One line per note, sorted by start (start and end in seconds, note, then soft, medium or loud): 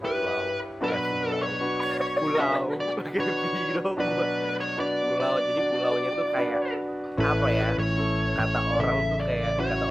0.00 0.02 E4 medium
0.00 0.77 E4 medium
0.00 0.03 G4 medium
0.00 0.77 G4 medium
0.00 0.82 A4 medium
0.00 0.78 B4 medium
0.00 0.82 C#5 medium
0.05 0.59 B4 medium
0.81 1.95 B2 soft
0.81 1.96 F#3 medium
0.81 1.56 D4 medium
0.81 1.56 F#4 medium
0.81 1.57 B4 medium
0.81 1.30 B4 medium
1.30 1.42 A4 medium
1.42 1.96 C#5 medium
1.60 2.35 D4 medium
1.60 2.35 F#4 medium
1.60 2.36 B4 medium
2.01 2.41 C#5 medium
2.39 3.14 D4 medium
2.39 3.14 F#4 soft
2.39 3.15 B4 medium
2.39 2.51 E5 medium
2.80 2.91 D5 medium
3.18 3.94 D4 medium
3.18 3.94 F#4 medium
3.18 3.94 B4 medium
3.18 3.75 C#5 medium
3.97 5.14 B2 soft
3.97 5.14 F#3 medium
3.97 4.74 D4 medium
3.97 4.74 F#4 medium
3.97 4.55 B4 medium
3.97 4.74 D5 medium
4.61 4.78 C#5 medium
4.77 5.53 D4 medium
4.77 5.54 F#4 medium
4.77 5.54 B4 medium
4.77 5.16 D5 medium
5.20 6.75 D5 medium
5.57 6.34 D4 medium
5.57 6.34 F#4 soft
5.57 6.34 D5 medium
6.37 7.14 D4 medium
6.37 7.14 F#4 medium
6.37 7.14 B4 medium
7.17 7.74 A1 medium
7.17 8.35 A2 soft
7.17 8.35 E3 soft
7.17 7.94 C#4 medium
7.17 7.94 E4 medium
7.17 7.95 A4 medium
7.17 7.76 B4 medium
7.78 8.34 A1 medium
7.78 8.38 C#5 medium
7.97 8.74 C#4 medium
7.97 8.75 E4 soft
7.97 8.75 A4 medium
8.39 9.90 A1 medium
8.39 8.80 C#5 medium
8.78 9.54 C#3 medium
8.78 9.55 E4 medium
8.78 9.55 A4 medium
8.78 9.21 E5 medium
9.20 9.59 D5 medium
9.57 9.90 C#4 medium
9.57 9.90 E4 medium
9.57 9.90 F#4 medium
9.57 9.90 C#5 medium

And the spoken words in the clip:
pulau. Eh pulau. Pulau. Pakai pi dong gua pulau jadi pulaunya tuh kayak apa ya kata orang tuh kayak kata